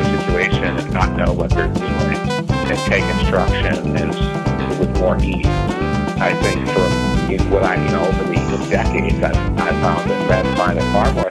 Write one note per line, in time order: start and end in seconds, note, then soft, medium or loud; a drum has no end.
0.00 0.15 D2 loud
0.00 0.99 G3 medium
0.00 1.00 G4 loud
0.00 shekere loud
0.05 0.15 G3 medium
0.05 snare soft
0.05 ride bell medium
0.05 high conga medium
0.18 0.37 F3 medium
0.18 snare medium
0.29 kick medium
0.29 open hi-hat medium
0.29 high conga medium
0.29 low conga medium
0.29 claves medium
0.29 shekere soft
0.42 0.51 E3 medium
0.42 ride bell medium
0.52 0.64 C2 loud
0.52 0.73 D3 medium
0.52 0.72 B3 loud
0.52 0.72 E4 medium
0.52 0.73 A4 loud
0.52 ride bell medium
0.52 shekere medium
0.64 0.76 C2 loud
0.64 claves medium
0.78 0.98 D3 medium
0.78 snare medium
0.78 ride bell soft
0.78 shekere soft
0.89 1.44 B1 medium
0.89 snare soft
0.89 ride bell medium
0.89 high conga loud
1.01 1.12 E3 medium
1.01 1.25 B3 loud
1.01 1.25 E4 medium
1.01 1.26 C5 loud
1.01 kick medium
1.01 ride bell medium
1.01 claves medium
1.01 shekere medium
1.15 1.35 E3 medium
1.15 high conga medium
1.26 kick medium
1.26 snare soft
1.26 ride bell medium
1.26 low conga medium
1.26 shekere soft
1.40 1.49 F3 medium
1.40 ride bell medium
1.50 1.73 G1 loud
1.50 1.71 D3 medium
1.50 kick loud
1.50 ride bell medium
1.50 claves medium
1.50 shekere loud
1.54 1.65 F3 medium
1.54 1.66 F4 medium
1.64 1.95 B3 medium
1.64 1.96 E4 medium
1.64 1.96 A4 medium
1.64 kick medium
1.75 1.95 F3 medium
1.75 snare medium
1.75 ride bell medium
1.75 high conga medium
1.75 shekere soft
1.80 2.24 G3 medium
1.80 2.24 G4 loud
1.88 2.11 D2 medium
1.88 snare soft
1.88 high conga medium
1.88 low conga medium
1.88 claves medium
1.99 2.11 G3 medium
1.99 ride bell medium
1.99 shekere loud
2.14 2.33 F3 medium
2.14 snare medium
2.24 2.37 B3 loud
2.24 open hi-hat medium
2.24 high conga loud
2.24 low conga medium
2.24 claves medium
2.24 shekere soft
2.30 2.39 B4 loud
2.37 2.47 E3 medium
2.37 ride bell medium
2.48 2.61 C2 loud
2.48 2.69 D3 medium
2.48 2.67 B3 medium
2.48 2.62 C4 loud
2.48 2.68 E4 medium
2.48 2.68 A4 medium
2.48 ride bell medium
2.48 shekere medium
2.52 2.63 C5 loud
2.62 2.73 C2 loud
2.62 2.70 B4 loud
2.62 claves medium
2.67 2.71 B3 medium
2.73 2.93 D3 medium
2.73 2.86 C4 loud
2.73 2.87 C5 loud
2.73 snare medium
2.73 ride bell medium
2.73 shekere soft
2.86 3.41 B1 loud
2.86 snare soft
2.86 ride bell medium
2.86 high conga loud
2.98 3.09 E3 medium
2.98 3.21 B3 medium
2.98 3.22 B3 medium
2.98 3.21 E4 medium
2.98 3.22 A4 loud
2.98 3.22 B4 loud
2.98 ride bell medium
2.98 claves medium
2.98 shekere loud
3.11 3.31 E3 medium
3.11 high conga medium
3.22 3.31 A3 medium
3.22 3.29 A4 loud
3.22 kick medium
3.22 open hi-hat medium
3.22 low conga medium
3.22 shekere soft
3.36 3.45 F3 medium
3.36 3.47 G3 medium
3.36 3.48 G4 loud
3.36 ride bell medium
3.47 3.69 G1 loud
3.47 3.67 D3 medium
3.47 3.59 B3 medium
3.47 3.60 B4 loud
3.47 kick loud
3.47 snare soft
3.47 ride bell medium
3.47 claves medium
3.47 shekere loud
3.60 3.65 G3 medium
3.60 3.91 B3 medium
3.60 3.92 E4 medium
3.60 3.67 G4 medium
3.60 3.92 A4 medium
3.60 kick medium
3.71 3.91 F3 medium
3.71 5.15 G3 medium
3.71 snare medium
3.71 ride bell medium
3.71 high conga loud
3.71 shekere soft
3.75 5.16 G4 medium
3.84 4.06 D2 medium
3.84 snare soft
3.84 high conga medium
3.84 low conga medium
3.84 claves medium
3.96 4.06 G3 medium
3.96 snare soft
3.96 ride bell medium
3.96 shekere loud
4.09 4.29 F3 medium
4.09 snare medium
4.20 kick medium
4.20 open hi-hat medium
4.20 high conga medium
4.20 low conga medium
4.20 claves medium
4.20 shekere soft
4.34 4.44 E3 medium
4.34 snare soft
4.34 ride bell medium
4.44 4.57 C2 loud
4.44 4.65 D3 medium
4.44 4.63 B3 medium
4.44 4.64 E4 medium
4.44 4.64 A4 loud
4.44 ride bell medium
4.44 shekere loud
4.59 4.69 C2 loud
4.59 claves medium
4.70 4.90 D3 medium
4.70 4.93 D5 medium
4.70 snare medium
4.70 ride bell medium
4.70 shekere soft
4.82 5.37 B1 medium
4.82 ride bell medium
4.82 high conga loud
4.94 5.06 E3 medium
4.94 5.16 B3 medium
4.94 5.17 E4 medium
4.94 5.17 G4 loud
4.94 5.06 E5 medium
4.94 kick medium
4.94 ride bell medium
4.94 claves medium
4.94 shekere loud
5.07 5.28 E3 medium
5.07 5.41 A5 medium
5.07 high conga medium
5.18 kick medium
5.18 snare soft
5.18 ride bell medium
5.18 low conga medium
5.18 shekere soft
5.32 5.42 F3 medium
5.32 ride bell medium
5.43 5.66 G1 loud
5.43 5.63 D3 loud
5.43 5.58 F3 medium
5.43 5.67 F3 medium
5.43 5.59 B3 medium
5.43 5.59 D4 medium
5.43 5.67 F4 loud
5.43 5.59 G4 medium
5.43 kick loud
5.43 ride bell medium
5.43 claves medium
5.43 shekere medium
5.56 5.87 B3 medium
5.56 5.87 E4 medium
5.56 5.88 A4 medium
5.56 kick medium
5.67 5.83 F3 medium
5.67 5.88 F3 medium
5.67 6.14 G3 medium
5.67 5.83 B3 medium
5.67 5.83 D4 medium
5.67 5.83 G4 medium
5.67 6.14 G4 loud
5.67 snare medium
5.67 ride bell medium
5.67 high conga loud
5.67 shekere soft
5.81 6.03 D2 medium
5.81 claves medium
5.92 6.04 G3 medium
5.92 snare soft
5.92 ride bell medium
5.92 high conga medium
5.92 shekere loud
6.07 6.26 F3 medium
6.07 snare medium
6.16 6.31 F3 medium
6.16 6.39 B3 medium
6.16 6.32 B3 medium
6.16 6.32 D4 medium
6.16 6.32 G4 medium
6.16 6.40 B4 loud
6.16 open hi-hat medium
6.16 high conga medium
6.16 low conga medium
6.16 claves medium
6.16 shekere soft
6.30 6.40 E3 medium
6.30 ride bell medium
6.40 6.53 C2 loud
6.40 6.62 D3 medium
6.40 6.56 E3 medium
6.40 6.59 B3 medium
6.40 6.52 C4 loud
6.40 6.59 E4 medium
6.40 6.56 E4 medium
6.40 6.60 A4 medium
6.40 6.54 C5 loud
6.40 muted clean electric guitar stroke medium
6.40 snare soft
6.40 ride bell medium
6.40 shekere loud
6.55 6.65 C2 loud
6.55 claves medium
6.65 6.86 D3 medium
6.65 6.78 E3 medium
6.65 7.11 B3 medium
6.65 6.78 B3 medium
6.65 6.78 E4 medium
6.65 6.77 G4 medium
6.65 7.12 B4 loud
6.65 snare medium
6.65 ride bell medium
6.65 shekere soft
6.78 7.33 B1 loud
6.78 6.93 B3 soft
6.78 6.92 E4 soft
6.78 6.92 G4 medium
6.78 snare soft
6.78 ride bell soft
6.78 high conga loud
6.90 7.01 E3 medium
6.90 7.12 B3 medium
6.90 7.13 E4 medium
6.90 7.13 A4 loud
6.90 snare soft
6.90 ride bell medium
6.90 claves medium
6.90 shekere loud
7.03 7.23 E3 medium
7.03 high conga medium
7.13 7.29 E3 medium
7.13 7.25 G3 medium
7.13 7.30 B3 medium
7.13 7.30 E4 medium
7.13 7.30 G4 medium
7.13 7.27 G4 medium
7.13 kick medium
7.13 open hi-hat medium
7.13 high conga medium
7.13 low conga medium
7.13 shekere soft
7.27 7.37 F3 medium
7.27 ride bell medium
7.38 7.61 G1 loud
7.38 7.59 D3 loud
7.38 7.54 F3 medium
7.38 8.81 G3 medium
7.38 7.54 B3 medium
7.38 7.54 D4 medium
7.38 7.54 G4 medium
7.38 8.82 G4 loud
7.38 kick loud
7.38 snare soft
7.38 ride bell medium
7.38 claves medium
7.38 shekere loud
7.51 7.82 B3 medium
7.51 7.82 E4 medium
7.51 7.83 A4 medium
7.51 kick medium
7.63 7.78 F3 medium
7.63 7.83 F3 medium
7.63 7.79 B3 medium
7.63 7.79 D4 medium
7.63 7.79 G4 medium
7.63 snare medium
7.63 ride bell medium
7.63 high conga loud
7.63 shekere soft
7.76 7.98 D2 medium
7.76 snare soft
7.76 low conga medium
7.76 claves medium
7.88 7.98 G3 medium
7.88 ride bell medium
7.88 high conga medium
7.88 shekere loud
8.00 8.20 F3 medium
8.00 snare medium
8.11 8.27 F3 medium
8.11 8.27 B3 medium
8.11 8.27 D4 medium
8.11 8.27 G4 medium
8.11 kick medium
8.11 open hi-hat medium
8.11 high conga medium
8.11 low conga medium
8.11 claves medium
8.11 shekere soft
8.25 8.34 E3 medium
8.25 ride bell medium
8.34 8.47 C2 loud
8.34 8.56 D3 medium
8.34 8.51 E3 medium
8.34 8.54 B3 loud
8.34 8.51 B3 medium
8.34 8.54 E4 medium
8.34 8.52 G4 loud
8.34 8.54 A4 loud
8.34 muted clean electric guitar stroke medium
8.34 ride bell medium
8.34 shekere loud
8.48 8.59 C2 loud
8.48 claves medium
8.60 8.80 D3 medium
8.60 8.73 E3 medium
8.60 8.73 B3 medium
8.60 8.74 E4 medium
8.60 8.73 G4 medium
8.60 snare medium
8.60 ride bell medium
8.60 shekere soft
8.73 9.28 B1 medium
8.73 8.88 B3 soft
8.73 8.88 E4 medium
8.73 8.88 G4 medium
8.73 snare soft
8.73 ride bell medium
8.73 high conga loud
8.83 8.95 E3 medium
8.83 9.07 B3 loud
8.83 9.07 E4 medium
8.83 9.08 A4 loud
8.83 9.30 A5 medium
8.83 kick medium
8.83 ride bell medium
8.83 claves medium
8.83 shekere medium
8.97 9.17 E3 medium
8.97 high conga medium
9.09 9.25 E3 medium
9.09 9.25 B3 medium
9.09 9.25 E4 medium
9.09 muted clean electric guitar stroke medium
9.09 kick medium
9.09 ride bell medium
9.09 high conga medium
9.09 low conga medium
9.09 shekere soft
9.23 snare soft
9.23 ride bell medium
9.33 9.56 G1 loud
9.33 9.53 D3 loud
9.33 9.49 F3 medium
9.33 9.45 F3 medium
9.33 9.49 B3 medium
9.33 9.49 D4 medium
9.33 9.46 F4 medium
9.33 muted clean electric guitar stroke medium
9.33 kick loud
9.33 ride bell medium
9.33 claves medium
9.33 shekere loud
9.45 9.77 B3 medium
9.45 9.77 E4 medium
9.45 9.78 A4 medium
9.45 kick medium
9.57 9.73 F3 medium
9.57 9.77 F3 medium
9.57 10.07 G3 medium
9.57 9.73 B3 medium
9.57 9.73 D4 medium
9.57 9.73 G4 medium
9.57 10.08 G4 loud
9.57 snare medium
9.57 ride bell medium
9.57 high conga loud
9.57 shekere soft
9.70 9.93 D2 medium
9.70 snare soft
9.70 high conga medium
9.70 low conga medium
9.70 claves medium
9.82 9.93 G3 medium
9.82 ride bell medium
9.82 shekere loud
9.96 10.15 F3 medium
9.96 snare medium
10.05 10.20 F3 medium
10.05 10.29 B3 loud
10.05 10.19 B3 medium
10.05 10.18 D4 medium
10.05 10.18 G4 medium
10.05 10.33 B4 loud
10.05 open hi-hat medium
10.05 high conga medium
10.05 low conga medium
10.05 claves medium
10.05 shekere soft
10.19 10.29 E3 medium
10.19 10.30 B3 soft
10.19 10.30 D4 soft
10.19 10.30 G4 medium
10.19 ride bell medium
10.28 10.42 C2 loud
10.28 10.46 E3 medium
10.28 10.49 B3 medium
10.28 10.46 B3 medium
10.28 10.41 C4 loud
10.28 10.46 E4 medium
10.28 10.50 E4 medium
10.28 10.47 G4 medium
10.28 10.50 A4 medium
10.28 10.43 C5 loud
10.28 muted clean electric guitar stroke medium
10.32 ride bell soft
10.32 shekere medium
10.42 10.54 C2 loud
10.42 10.52 B3 medium
10.42 10.55 B4 loud
10.42 claves medium
10.52 10.70 E3 medium
10.52 10.71 B3 medium
10.52 10.64 C4 medium
10.52 10.71 E4 medium
10.52 10.71 G4 medium
10.52 10.67 C5 loud
10.57 snare medium
10.57 ride bell soft
10.57 shekere soft
10.66 11.22 B1 medium
10.66 ride bell medium
10.66 high conga loud
10.71 snare soft
10.76 11.00 B3 medium
10.76 11.03 B4 loud
10.80 11.03 B3 medium
10.80 11.03 E4 medium
10.80 11.03 A4 medium
10.80 muted clean electric guitar stroke medium
10.80 ride bell soft
10.80 claves medium
10.80 shekere loud
10.94 11.13 E3 medium
10.94 high conga medium
11.01 11.08 G3 medium
11.01 11.10 G4 loud
11.01 shekere soft
11.05 11.20 E3 medium
11.05 11.20 B3 medium
11.05 11.20 E4 medium
11.05 11.21 G4 medium
11.05 kick medium
11.05 open hi-hat medium
11.05 low conga medium
11.14 11.20 E3 medium
11.14 11.23 F3 medium
11.14 11.22 E4 medium
11.19 snare soft
11.19 ride bell medium